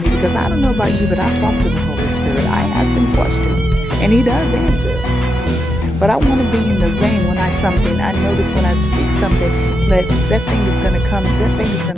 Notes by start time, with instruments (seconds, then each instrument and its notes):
0.05 picked electric bass E1, clean electric guitar E2 B2 F#3, overdriven electric guitar E3 G#3 B3, kick, open hi-hat
0.12 lead electric guitar B4
0.44 clean electric guitar E2 B2, overdriven electric guitar E3 G#3
0.64 kick
0.83 picked electric bass E1, clean electric guitar E2 B2, overdriven electric guitar E3 G#3, snare, open hi-hat
0.88 lead electric guitar C#5
1.21 picked electric bass E1, clean electric guitar E2 B2 F#3, overdriven electric guitar E3 G#3 B3
1.60 picked electric bass E1, clean electric guitar E2 B2, overdriven electric guitar E3 G#3, lead electric guitar B4, kick, open hi-hat
1.97 picked electric bass E1, clean electric guitar E2 B2 F#3, overdriven electric guitar E3 G#3 B3
2.36 picked electric bass E1, clean electric guitar E2 B2, overdriven electric guitar E3 G#3, lead electric guitar F#4, snare, open hi-hat
2.75 picked electric bass B1, clean electric guitar B2 E3 B3, overdriven electric guitar B2 E3 F#3
3.13 picked electric bass B1, clean electric guitar B2 E3 B3, overdriven electric guitar B2 E3 F#3, lead electric guitar A4, kick, open hi-hat
3.51 overdriven electric guitar B2 E3, clean electric guitar B2 E3
3.72 kick
3.90 picked electric bass B1, overdriven electric guitar B2 E3, clean electric guitar B2 E3, lead electric guitar B4, snare, open hi-hat
4.28 picked electric bass B1, overdriven electric guitar B2 E3 F#3, clean electric guitar B2 E3 B3, lead electric guitar B4
4.66 picked electric bass B1, overdriven electric guitar B2 E3, clean electric guitar B2 E3, kick, open hi-hat
5.04 picked electric bass B1, overdriven electric guitar B2 E3 F#3, clean electric guitar B2 E3 B3
5.44 picked electric bass D#2, overdriven electric guitar B2 E3, clean electric guitar B2 E3, snare, open hi-hat
5.82 overdriven electric guitar B2 E3, clean electric guitar B2 E3
6.21 picked electric bass E1, clean electric guitar E2 B2 E3, overdriven electric guitar E3 G#3 B3, kick, open hi-hat
6.26 lead electric guitar B4
6.61 clean electric guitar E2 B2, overdriven electric guitar E3 G#3
6.80 kick
6.98 picked electric bass E1, clean electric guitar E2 B2, overdriven electric guitar E3 G#3, lead electric guitar C#5, snare, open hi-hat
7.36 picked electric bass E1, clean electric guitar E2 B2 E3, overdriven electric guitar E3 G#3 B3
7.76 picked electric bass E1, clean electric guitar E2 B2, overdriven electric guitar E3 G#3, lead electric guitar B4, kick, open hi-hat
8.14 picked electric bass E1, clean electric guitar E2 B2 E3, overdriven electric guitar E3 G#3 B3
8.53 picked electric bass C#2, clean electric guitar E2, overdriven electric guitar E3 G#3, lead electric guitar F#4, snare, open hi-hat
8.92 picked electric bass B1, overdriven electric guitar B2 E3 F#3, clean electric guitar B2 E3 B3
9.13 snare
9.31 picked electric bass B1, overdriven electric guitar B2 E3 F#3, clean electric guitar B2 E3 B3, lead electric guitar A4, kick, open hi-hat
9.70 clean electric guitar B2 E3, overdriven electric guitar B2 E3
9.89 kick
10.08 picked electric bass B1, clean electric guitar B2 E3, overdriven electric guitar B2 E3, lead electric guitar B4, snare, open hi-hat
10.47 picked electric bass B1, overdriven electric guitar B2 E3 F#3, clean electric guitar B2 E3 B3, lead electric guitar B4
10.86 picked electric bass B1, clean electric guitar B2 E3, overdriven electric guitar B2 E3, kick, open hi-hat
11.24 picked electric bass B1, clean electric guitar B2 E3 B3, overdriven electric guitar B2 E3 F#3
11.62 picked electric bass F#2, overdriven electric guitar B2 E3, clean electric guitar B2 E3, snare, open hi-hat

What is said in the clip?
me because I don't know about you, but I talk to the Holy Spirit. I ask him questions and he does answer. But I want to be in the vein when I something. I notice when I speak something that that thing is going to come. That thing is going